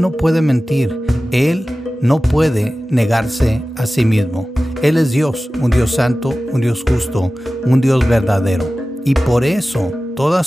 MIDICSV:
0, 0, Header, 1, 3, 480
1, 0, Start_track
1, 0, Tempo, 770218
1, 671, Time_signature, 3, 2, 24, 8
1, 6395, End_track
2, 0, Start_track
2, 0, Title_t, "Kalimba"
2, 0, Program_c, 0, 108
2, 0, Note_on_c, 0, 54, 91
2, 0, Note_on_c, 0, 58, 56
2, 78, Note_off_c, 0, 54, 0
2, 79, Note_off_c, 0, 58, 0
2, 83, Note_on_c, 0, 70, 54
2, 192, Note_off_c, 0, 70, 0
2, 192, Note_on_c, 0, 58, 60
2, 432, Note_off_c, 0, 58, 0
2, 432, Note_on_c, 0, 70, 64
2, 561, Note_off_c, 0, 70, 0
2, 561, Note_on_c, 0, 58, 62
2, 672, Note_off_c, 0, 58, 0
2, 674, Note_on_c, 0, 59, 67
2, 914, Note_off_c, 0, 59, 0
2, 914, Note_on_c, 0, 71, 63
2, 1042, Note_off_c, 0, 71, 0
2, 1042, Note_on_c, 0, 59, 52
2, 1153, Note_off_c, 0, 59, 0
2, 1157, Note_on_c, 0, 71, 71
2, 1395, Note_off_c, 0, 71, 0
2, 1396, Note_on_c, 0, 59, 58
2, 1524, Note_off_c, 0, 59, 0
2, 1526, Note_on_c, 0, 71, 57
2, 1636, Note_off_c, 0, 71, 0
2, 1637, Note_on_c, 0, 59, 66
2, 1876, Note_off_c, 0, 59, 0
2, 1883, Note_on_c, 0, 71, 69
2, 2006, Note_on_c, 0, 59, 58
2, 2008, Note_off_c, 0, 71, 0
2, 2114, Note_off_c, 0, 59, 0
2, 2120, Note_on_c, 0, 59, 81
2, 2359, Note_on_c, 0, 71, 62
2, 2483, Note_off_c, 0, 59, 0
2, 2486, Note_off_c, 0, 71, 0
2, 2490, Note_on_c, 0, 59, 55
2, 2599, Note_off_c, 0, 59, 0
2, 2600, Note_on_c, 0, 71, 69
2, 2838, Note_off_c, 0, 71, 0
2, 2843, Note_on_c, 0, 59, 62
2, 2968, Note_off_c, 0, 59, 0
2, 2975, Note_on_c, 0, 71, 60
2, 3081, Note_off_c, 0, 71, 0
2, 3083, Note_on_c, 0, 59, 66
2, 3319, Note_off_c, 0, 59, 0
2, 3323, Note_on_c, 0, 71, 67
2, 3448, Note_off_c, 0, 71, 0
2, 3452, Note_on_c, 0, 59, 58
2, 3559, Note_off_c, 0, 59, 0
2, 3562, Note_on_c, 0, 58, 79
2, 3687, Note_off_c, 0, 58, 0
2, 3693, Note_on_c, 0, 70, 66
2, 3800, Note_off_c, 0, 70, 0
2, 3801, Note_on_c, 0, 58, 69
2, 3926, Note_on_c, 0, 70, 62
2, 3927, Note_off_c, 0, 58, 0
2, 4036, Note_off_c, 0, 70, 0
2, 4037, Note_on_c, 0, 61, 72
2, 4275, Note_off_c, 0, 61, 0
2, 4279, Note_on_c, 0, 70, 67
2, 4405, Note_off_c, 0, 70, 0
2, 4407, Note_on_c, 0, 58, 61
2, 4644, Note_off_c, 0, 58, 0
2, 4647, Note_on_c, 0, 70, 61
2, 4754, Note_on_c, 0, 58, 69
2, 4755, Note_off_c, 0, 70, 0
2, 4990, Note_off_c, 0, 58, 0
2, 4997, Note_on_c, 0, 58, 85
2, 5123, Note_off_c, 0, 58, 0
2, 5124, Note_on_c, 0, 70, 68
2, 5233, Note_off_c, 0, 70, 0
2, 5236, Note_on_c, 0, 58, 71
2, 5362, Note_off_c, 0, 58, 0
2, 5365, Note_on_c, 0, 70, 61
2, 5472, Note_on_c, 0, 61, 76
2, 5473, Note_off_c, 0, 70, 0
2, 5709, Note_on_c, 0, 70, 59
2, 5710, Note_off_c, 0, 61, 0
2, 5838, Note_off_c, 0, 70, 0
2, 5838, Note_on_c, 0, 58, 60
2, 6076, Note_on_c, 0, 70, 68
2, 6077, Note_off_c, 0, 58, 0
2, 6187, Note_off_c, 0, 70, 0
2, 6187, Note_on_c, 0, 58, 66
2, 6395, Note_off_c, 0, 58, 0
2, 6395, End_track
3, 0, Start_track
3, 0, Title_t, "Cajon"
3, 677, Note_on_c, 9, 36, 47
3, 739, Note_off_c, 9, 36, 0
3, 1044, Note_on_c, 9, 38, 41
3, 1106, Note_off_c, 9, 38, 0
3, 1396, Note_on_c, 9, 36, 51
3, 1458, Note_off_c, 9, 36, 0
3, 1529, Note_on_c, 9, 38, 38
3, 1591, Note_off_c, 9, 38, 0
3, 1766, Note_on_c, 9, 38, 15
3, 1828, Note_off_c, 9, 38, 0
3, 2007, Note_on_c, 9, 38, 41
3, 2069, Note_off_c, 9, 38, 0
3, 2120, Note_on_c, 9, 36, 53
3, 2120, Note_on_c, 9, 38, 15
3, 2182, Note_off_c, 9, 36, 0
3, 2182, Note_off_c, 9, 38, 0
3, 2492, Note_on_c, 9, 38, 41
3, 2554, Note_off_c, 9, 38, 0
3, 2733, Note_on_c, 9, 38, 16
3, 2796, Note_off_c, 9, 38, 0
3, 2844, Note_on_c, 9, 36, 51
3, 2844, Note_on_c, 9, 38, 17
3, 2906, Note_off_c, 9, 36, 0
3, 2906, Note_off_c, 9, 38, 0
3, 2968, Note_on_c, 9, 38, 37
3, 3030, Note_off_c, 9, 38, 0
3, 3081, Note_on_c, 9, 38, 15
3, 3143, Note_off_c, 9, 38, 0
3, 3325, Note_on_c, 9, 38, 15
3, 3387, Note_off_c, 9, 38, 0
3, 3453, Note_on_c, 9, 38, 38
3, 3516, Note_off_c, 9, 38, 0
3, 3565, Note_on_c, 9, 36, 51
3, 3565, Note_on_c, 9, 38, 48
3, 3627, Note_off_c, 9, 36, 0
3, 3627, Note_off_c, 9, 38, 0
3, 3932, Note_on_c, 9, 38, 38
3, 3994, Note_off_c, 9, 38, 0
3, 4282, Note_on_c, 9, 36, 54
3, 4282, Note_on_c, 9, 38, 53
3, 4344, Note_off_c, 9, 36, 0
3, 4344, Note_off_c, 9, 38, 0
3, 4648, Note_on_c, 9, 38, 40
3, 4710, Note_off_c, 9, 38, 0
3, 4992, Note_on_c, 9, 36, 51
3, 4992, Note_on_c, 9, 38, 52
3, 5054, Note_off_c, 9, 36, 0
3, 5054, Note_off_c, 9, 38, 0
3, 5361, Note_on_c, 9, 38, 43
3, 5423, Note_off_c, 9, 38, 0
3, 5708, Note_on_c, 9, 36, 60
3, 5708, Note_on_c, 9, 38, 58
3, 5771, Note_off_c, 9, 36, 0
3, 5771, Note_off_c, 9, 38, 0
3, 6073, Note_on_c, 9, 38, 40
3, 6136, Note_off_c, 9, 38, 0
3, 6395, End_track
0, 0, End_of_file